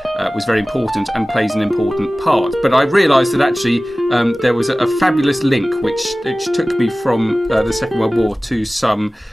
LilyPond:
\new Staff \with { instrumentName = "Clean electric guitar" } { \time 4/4 \key f \mixolydian \tempo 4 = 145 ees''8 f''4 ees''8 a''8 g''8 f''8 ees''8 | f'8 g'4 f'8 bes'8 a'8 g'8 f'8 | f'8 g'4 f'8 bes'8 a'8 g'8 f'8 | ees'8 g'4 f'8 bes'8 a'8 g'8 f'8 |
f'8 g'4 f'8 bes'8 a'8 g'8 f'8 | }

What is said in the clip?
uh, was very important and plays an important part. But I realised that actually um, there was a, a, fabulous link which, which took me from uh, the Second World War to some